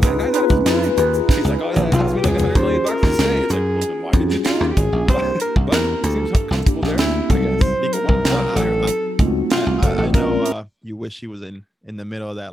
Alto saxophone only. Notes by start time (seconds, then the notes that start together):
1.94 F4
2.17 G4
2.25 G#4
2.56 C5
2.89 A#4
3.52 G#4
4.46 F4
4.71 G4
4.78 G#4
5.10 C5
5.41 A#4
5.73 A#4
6.04 A4
6.99 E4
7.30 A4
7.61 C5
7.93 A#4
8.56 A4
9.52 F4
9.83 A4
9.99 A4
10.15 A#4